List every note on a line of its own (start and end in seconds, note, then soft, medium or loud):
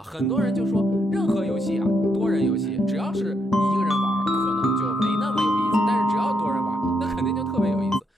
0.19 2.38 C3 soft
0.37 0.73 G3 soft
0.56 1.10 E4 soft
0.74 1.27 G3 medium
0.92 2.02 G4 soft
1.12 1.65 E4 soft
1.28 1.84 G3 medium
1.48 2.38 C5 soft
1.67 2.21 E4 soft
1.85 2.40 G3 soft
2.03 2.40 G4 medium
2.22 2.41 E4 soft
2.41 4.59 C3 medium
2.78 3.50 G3 soft
3.15 4.58 G4 soft
3.52 4.59 G3 soft
3.52 3.69 C6 medium
3.90 4.28 D6 medium
4.26 4.62 E4 soft
4.26 4.65 E6 medium
4.62 6.79 C3 medium
4.62 5.01 D#6 medium
4.99 5.71 G#3 soft
4.99 5.39 D#6 medium
5.35 6.79 D#4 medium
5.35 5.75 C6 medium
5.72 6.80 G#3 medium
5.72 6.52 A#5 medium
6.46 6.82 C4 medium
6.83 8.00 F2 medium
7.20 7.92 C3 soft
7.58 8.00 G3 medium
7.92 8.00 C3 soft
7.92 8.00 C6 medium